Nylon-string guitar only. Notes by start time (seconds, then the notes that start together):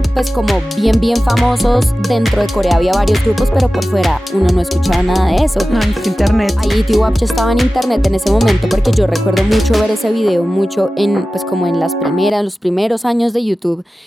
2.71 A4
3.38 G#4
3.74 F#4
4.85 A4
5.08 G#4
5.60 D#4
5.96 F#4
6.26 G#4
6.93 F#4
7.29 E4
8.41 G#4
8.63 F#4
9.15 E4
9.52 C#4